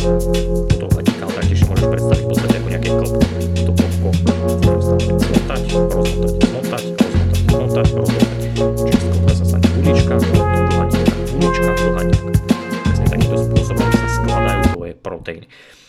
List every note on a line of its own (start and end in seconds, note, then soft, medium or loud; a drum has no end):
0.00 0.68 F1 medium
0.00 1.79 F3 medium
0.00 1.77 F4 medium
0.00 1.79 G#4 medium
0.00 0.04 C5 medium
0.04 1.77 C5 medium
0.20 shaker medium
0.34 closed hi-hat medium
0.34 shaker medium
0.55 shaker soft
0.70 kick medium
0.70 closed hi-hat medium
0.91 kick medium
0.91 shaker medium
1.06 snare medium
1.06 closed hi-hat medium
1.06 shaker medium
1.28 snare soft
1.28 shaker soft
1.42 1.74 F1 loud
1.42 closed hi-hat medium
1.62 kick loud
1.62 shaker medium
1.74 3.17 A#1 medium
1.74 2.79 A#3 medium
1.74 2.81 F4 medium
1.74 kick loud
1.74 closed hi-hat medium
1.74 shaker medium
1.79 2.82 G#4 medium
1.79 2.84 C#5 medium
1.98 shaker soft
2.12 kick medium
2.12 closed hi-hat medium
2.34 snare medium
2.34 shaker medium
2.48 snare loud
2.48 closed hi-hat medium
2.48 shaker medium
2.71 shaker soft
2.80 4.22 A#3 medium
2.80 4.23 F4 medium
2.85 4.25 G#4 medium
2.85 closed hi-hat medium
2.89 4.26 C#5 medium
3.05 shaker medium
3.20 4.61 F2 medium
3.20 snare medium
3.20 closed hi-hat medium
3.20 shaker medium
3.41 closed hi-hat soft
3.41 shaker soft
3.56 closed hi-hat medium
3.77 snare medium
3.77 closed hi-hat medium
3.77 shaker medium
3.91 closed hi-hat soft
3.91 shaker medium
4.13 closed hi-hat medium
4.13 low conga medium
4.13 shaker soft
4.25 4.59 A#3 medium
4.25 4.59 F4 medium
4.25 4.60 G#4 medium
4.25 snare medium
4.25 closed hi-hat medium
4.30 4.61 C#5 loud
4.48 closed hi-hat soft
4.48 shaker medium
4.59 5.65 F3 medium
4.59 5.66 F4 medium
4.59 closed hi-hat medium
4.63 6.39 F1 medium
4.63 5.67 G#4 medium
4.63 kick loud
4.63 shaker medium
4.67 5.69 C5 loud
4.84 shaker soft
4.99 closed hi-hat medium
5.19 snare medium
5.19 shaker medium
5.34 snare loud
5.34 closed hi-hat medium
5.34 shaker medium
5.55 closed hi-hat soft
5.55 shaker soft
5.66 7.43 F3 medium
5.66 7.45 F4 medium
5.66 closed hi-hat medium
5.72 7.46 G#4 medium
5.72 7.48 C5 medium
5.91 shaker medium
6.05 closed hi-hat medium
6.05 shaker medium
6.28 shaker soft
6.41 snare loud
6.41 closed hi-hat medium
6.63 snare soft
6.63 shaker medium
6.78 closed hi-hat medium
6.78 shaker medium
6.98 snare loud
6.98 closed hi-hat medium
6.98 shaker soft
7.14 7.46 F1 loud
7.14 snare soft
7.34 closed hi-hat medium
7.34 shaker medium
7.45 8.50 A#3 medium
7.45 8.52 F4 medium
7.45 kick loud
7.45 shaker medium
7.49 8.89 A#1 medium
7.49 8.53 G#4 medium
7.49 closed hi-hat medium
7.53 8.55 C#5 medium
7.70 shaker soft
7.84 kick medium
7.84 closed hi-hat medium
8.06 snare soft
8.06 shaker medium
8.19 snare loud
8.19 closed hi-hat medium
8.19 shaker medium
8.41 shaker soft
8.52 9.78 A#3 medium
8.52 9.79 F4 medium
8.56 9.81 G#4 medium
8.56 closed hi-hat medium
8.61 9.82 C#5 medium
8.77 shaker medium
8.92 10.32 F2 medium
8.92 snare loud
8.92 closed hi-hat medium
8.92 shaker medium
9.13 closed hi-hat soft
9.13 shaker soft
9.28 kick medium
9.28 closed hi-hat medium
9.48 shaker medium
9.63 snare loud
9.63 closed hi-hat medium
9.63 shaker medium
9.82 10.30 A#3 medium
9.82 10.31 F4 medium
9.82 10.31 G#4 medium
9.82 closed hi-hat soft
9.82 low conga medium
9.82 shaker soft
9.87 10.32 C#5 medium
9.99 kick medium
9.99 closed hi-hat medium
10.20 snare soft
10.20 shaker medium
10.30 11.36 F3 medium
10.30 11.37 F4 medium
10.30 kick medium
10.30 shaker medium
10.35 12.10 F1 medium
10.35 10.86 G#4 medium
10.35 11.39 G#4 medium
10.35 closed hi-hat medium
10.39 11.40 C5 loud
10.56 shaker soft
10.71 closed hi-hat medium
10.91 snare soft
10.91 shaker medium
11.06 snare loud
11.06 closed hi-hat medium
11.06 shaker medium
11.26 closed hi-hat soft
11.26 shaker soft
11.38 13.15 F3 medium
11.38 13.16 F4 medium
11.38 closed hi-hat medium
11.42 13.18 G#4 medium
11.42 11.93 C5 medium
11.46 13.19 C5 medium
11.63 shaker medium
11.77 closed hi-hat medium
11.77 shaker medium
11.98 shaker soft
12.13 kick medium
12.13 closed hi-hat medium
12.34 kick medium
12.34 shaker medium
12.49 snare loud
12.49 closed hi-hat medium
12.49 shaker medium
12.70 snare soft
12.70 shaker soft
12.85 13.17 F1 loud
12.85 closed hi-hat medium
13.06 kick loud
13.06 shaker medium
13.16 14.22 A#3 medium
13.16 14.23 F4 medium
13.21 14.61 A#1 medium
13.21 14.25 G#4 medium
13.21 14.26 C#5 medium
13.21 kick loud
13.21 closed hi-hat medium
13.21 shaker medium
13.42 shaker soft
13.56 kick medium
13.56 closed hi-hat medium
13.77 14.23 A#4 medium
13.77 snare soft
13.77 shaker medium
13.92 snare loud
13.92 closed hi-hat medium
13.92 shaker medium
14.13 shaker soft
14.23 14.74 A#3 medium
14.23 14.74 F4 medium
14.28 14.74 G#4 loud
14.28 14.74 G#4 medium
14.28 14.74 C#5 medium
14.28 closed hi-hat medium
14.48 shaker medium
14.63 14.74 F2 loud
14.63 snare medium
14.63 closed hi-hat medium
14.63 shaker medium